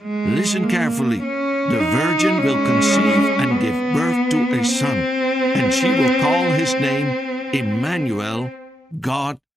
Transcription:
cello
0.03 G#3
0.63 A#3
1.23 C#4
1.80 D#4
2.38 G#3 C#4
3.51 B3
4.68 C4

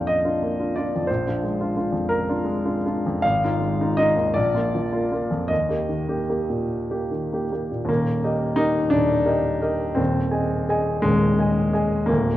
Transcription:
grand piano
Already playing: A#1 F2 A#3 D4 F4 F5 G5
0.07 D#5
0.25 D4 F4
0.42 A#3
0.60 D4 F4
0.76 D4 F4 D5
0.95 F2
1.07 A#1 C5
1.27 D4 F4
1.43 G#3
1.61 D4 F4
1.76 D4 F4
1.92 F2
2.09 A#4
2.29 D4 F4
2.45 G#3
2.65 D4 F4
2.86 D4 F4
3.06 F2
3.22 G#1 F5
3.44 D#4 F4
3.60 G#3
3.81 D#4 F4
3.97 D#4 F4 D#5
4.16 D#2
4.34 A#1 D5
4.54 A#3 F4
4.75 F3
4.92 A#3 F4
5.12 A#3 F4
5.31 F2
5.48 D#2 D#5
5.69 A#3 G4
5.89 D#3
6.08 A#3 G4
6.30 A#3 G4
6.50 A#2
6.91 A#3 G4
7.11 D#3
7.33 A#3 G4
7.52 A#3 G4
7.71 A#2
7.85 D#2 A#3
7.90 D#1
8.24 G4 A#4 D#5
8.56 D#4 G4 A#4 D#5
8.90 D#1 D#2 D4
9.26 G4 A#4 D#5
9.62 G4 A#4 D#5
9.95 D#1 D#2 C4
10.31 G#4 D#5 G#5
10.69 G#4 D#5 G#5
11.02 D#1 D#2 G#3
11.39 G#4 D#5 G#5
11.73 G#4 D#5 G#5
12.06 D1 D2 A#3

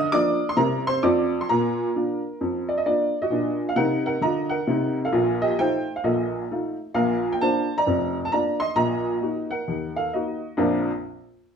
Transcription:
upright piano
Already playing: D#5
0.12 F3 A#3 D4 D5 D6
0.49 C6
0.57 C3 G3 C4 E4 A#4 A#5
0.87 C5 C6
1.03 F2 A3 C4 F4 D5 D6
1.41 C6
1.49 A#2 A#4 A#5
1.95 A#3 D4 F4
2.41 F2
2.69 D5
2.78 D#5
2.86 A#3 D4 F4 D5
3.22 F#4 D#5
3.30 A#2 D4
3.69 F5
3.76 C3 D#4 A#4 F#5
4.06 A#4 F#5
4.21 D3 F4 D#5 A#5
4.49 A#4 F#5
4.67 C3 D#4
5.05 A4 F5
5.12 A#1 A#2
5.42 G4 D#5
5.59 A3 D#4 F4 C5 G5
5.96 F5
6.04 A#1 A#2 A4 D#5
6.51 A3 D#4 F4
6.94 A#1 A#2 A#4 F5
7.32 G5
7.41 A#3 D4 F4 C5 A5
7.78 D5 A#5
7.87 F1 F2
8.25 A5
8.32 A#3 D4 F4 D5 A#5
8.60 D#5 C6
8.76 A#1 A#2 D#5 A#5
9.21 A#3 D#4 F#4
9.51 A#4 F#5
9.68 D#2 D#3
9.96 A4 F5
10.13 A#3 D#4 F#4 D#5
10.57 A#1 F2 F3 A#3 D4 F4 A#4

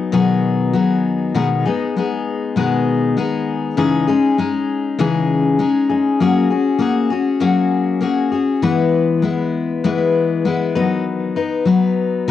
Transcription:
steel-string acoustic guitar
Already playing: F#3 B3 D#4 G#4
0.12 B2 D#3 F#3 B3 D#4 G#4
0.73 F#3 B3 D#4 G#4
1.35 B2 D#3 G#3 B3 D#4 G#4
1.65 G#3 B3 D#4 G#4
1.96 G#3 B3 D#4 G#4
2.56 B2 D#3 G#3 B3 D#4 G#4
3.17 G#3 B3 D#4 G#4
3.77 C#3 E3 G#3 C#4 D#4 G#4
4.07 G#3 C#4 D#4 G#4
4.38 G#3 C#4 D#4 G#4
4.99 C#3 E3 G#3 C#4 D#4 G#4
5.59 G#3 C#4 D#4 G#4
5.89 G#3 C#4 D#4 G#4
6.20 F#3 A#3 C#4 F#4 G#4
6.50 C#4 F#4 G#4
6.79 A#3 C#4 F#4 G#4
7.10 C#4 F#4 G#4
7.40 F#3 A#3 C#4 F#4 G#4
8.01 A#3 C#4 F#4 G#4
8.32 C#4 F#4 G#4
8.62 E3 G#3 B3 E4 B4
9.22 G#3 B3 E4 B4
9.84 E3 G#3 B3 E4 B4
10.45 G#3 B3 E4 B4
10.75 D#3 F#3 B3 D#4 B4
11.36 B3 D#4 B4
11.65 F#3 B3 D#4 B4

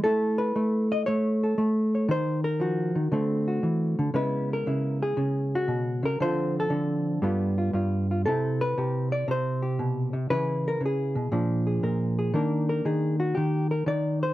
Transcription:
hollow-body jazz guitar
0.04 A3 E4 A4
0.38 B4
0.56 A3
0.92 D#5
1.06 A3 C#5
1.43 A4
1.58 A3
1.95 C#5
2.09 D#3 C5
2.44 A#4
2.60 F3 F#4
2.95 D#3
3.12 D3 A3 C4
3.48 F#4
3.63 E3
3.99 D3
4.14 C#3 G#3 B3 E4 B4
4.53 A#4
4.67 C#3 E4
5.03 G#4
5.17 C#3
5.55 F#4
5.68 B2
6.03 C#3 A#4
6.20 D3 F3 C4 F4 C5
6.60 A4
6.70 D3
7.22 G2 G3 B3 F4
7.58 F4
7.73 G2 F4
8.11 F4
8.26 C3 C4 E4 A4
8.61 B4
8.78 C3 G4
9.12 D5
9.28 C3 C5
9.62 G4
9.79 B2
10.13 C3
10.30 C#3 E3 E4 G#4 B4
10.68 A#4
10.81 C#3
10.86 G#4
11.15 B2
11.32 A#2 F3 D4
11.67 G#4
11.83 A#2 A#4
12.19 G#4
12.34 D#3 A#3 D4 A#4
12.69 A#4
12.85 D#3 G#4
13.20 F#4
13.35 D#3 G4
13.71 A#4
13.86 D#3 D5
14.23 C5

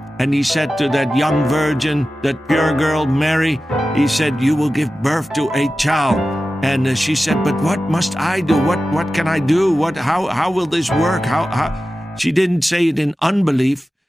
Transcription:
grand piano
Already playing: A1 A2 C4 A4 B4 G5
0.50 B4 E5
0.70 D5 G5
0.90 E5 A5
1.10 G5 C6
1.29 D2 D3 D4 F4 C5 E5
2.49 E2 E3 D4 G#4 C5 D#5
2.57 E5
3.69 A1 A2 C4 A4 B4 F#5
3.79 G5
5.30 E5 A5
5.50 E5 B5
5.90 G5 C6
6.10 G1 G2 D4 G4 C5 E5
6.17 F5
7.29 G1 G2 B3 G4 A4 F5
8.49 G1 G2 D4 G4 B4 G5
10.89 A1 A2 E4 A4 C#5 G5

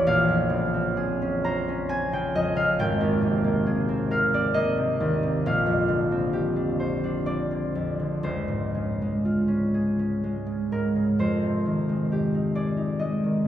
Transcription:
harp
Already playing: A1 E2 E3 D4 E4 F#4 D5 E5 A5
0.07 A#1 F5
0.28 F2
0.50 C#3
0.74 C4
0.97 G#4
1.22 C#4
1.44 C5 A#5
1.68 C#4
1.89 C4 G#5
2.12 C#3 G5
2.35 F2 D#5
2.56 C#3 F5
2.79 G#1 G5
3.01 D#2
3.22 C3
3.44 A#3
3.67 G#4
3.89 C4
4.11 A#4 F5
4.33 C4 D5
4.54 A#3 D#5
4.77 C3
5.00 D#2
5.23 C3
5.46 A#1 F5
5.66 F2
5.88 D3
6.12 C4
6.33 G4
6.56 D4
6.80 C5
7.04 D4
7.26 C4 D5
7.51 D3
7.75 F2
7.99 D3
8.23 C#2 C5
8.48 G#2
8.75 C#3
9.02 G#3
9.25 F4
9.48 C#4
9.74 G#4
9.99 C#4
10.24 G#3
10.46 C#3
10.72 G#2 A#4
10.96 C#3
11.19 F2 C5
11.42 C3
11.65 D#3
11.89 G#3
12.12 G4
12.34 D#4
12.55 G#4 D5
12.77 D#4
12.99 G#3 D#5
13.24 D#3

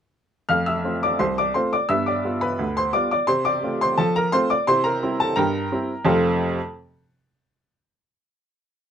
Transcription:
upright piano
0.49 F2 A3 F5 F6
0.66 E5 E6
0.84 A3 C4 F4
1.03 D5 D6
1.19 C2 C5 C6
1.38 D5 D6
1.54 A3 C4 F4 C5 C6
1.73 D5 D6
1.89 G2 B3 E5 E6
2.06 D5 D6
2.25 G3 B3 F4
2.41 B4 B5
2.59 D2
2.77 C5 C6
2.93 G3 B3 F4 D5 D6
3.11 D5 D6
3.27 C3 C5 C6
3.45 D5 D6
3.63 A3 C4 F4
3.81 C5 C6
3.98 F3 A4 A5
4.16 A#4 A#5
4.32 A3 C4 F4 C5 C6
4.50 D5 D6
4.67 C3 E4 C5 C6
4.84 A#4 A#5
5.02 G3 C4 E4
5.20 A4 A5
5.36 G2 A#4 G5 A#5
5.72 G3 C4 E4
6.05 F2 C3 A3 C4 F4 A4 A5

